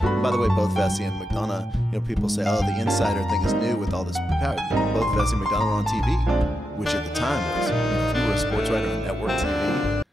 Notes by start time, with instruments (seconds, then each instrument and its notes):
0.02 upright bass G2, grand piano A3 B3 D4 F#4 B5
0.32 grand piano C#6
0.45 upright bass F#2
0.50 grand piano A5
0.76 grand piano G5
0.87 upright bass G2
1.15 muted upright bass stroke
1.30 upright bass A2
1.74 upright bass A#2
2.16 upright bass G#2
2.46 grand piano F5
2.59 upright bass G2, grand piano G5
2.86 grand piano G3 A#3 C#4 F4 A5
3.01 upright bass F2, grand piano A#5
3.30 grand piano A#5
3.43 upright bass G#2, grand piano G3 A#3 C4 D#4
3.87 upright bass F2
4.15 grand piano F#5
4.29 upright bass D#2, grand piano G5
4.57 grand piano G#5, muted upright bass stroke
4.70 upright bass G#1, grand piano G3 A#3 C4 D#4
4.77 grand piano A#5
5.02 grand piano C6
5.13 upright bass A#1
5.19 grand piano D6
5.41 muted upright bass stroke
5.46 grand piano C6
5.55 upright bass G#1
5.61 grand piano A#5
5.86 grand piano A5
5.99 upright bass A#1
6.03 grand piano G#5
6.26 grand piano F3 G#3 C4 D4 D5
6.41 upright bass D2
6.84 upright bass D#2, trombone D3, tenor saxophone D4
7.14 trombone D#3, tenor saxophone D#4
7.22 trombone E3, tenor saxophone E4
7.28 trombone F3, tenor saxophone F4
7.54 grand piano F3 G3 A#3 D5, muted upright bass stroke
7.67 upright bass A#1, trombone D3 D#3, tenor saxophone D4
7.72 tenor saxophone D#4
8.13 trombone D3, tenor saxophone D4
8.40 upright bass G#1
8.51 trombone G2, tenor saxophone G3
8.55 upright bass A1, trombone A2, tenor saxophone A3
9.25 trombone C3, grand piano F#3 A#3 C4 F4, tenor saxophone C4
9.41 upright bass D2, trombone D3, tenor saxophone D4
9.67 grand piano F#3 A#3 C4 F4
9.83 upright bass G#1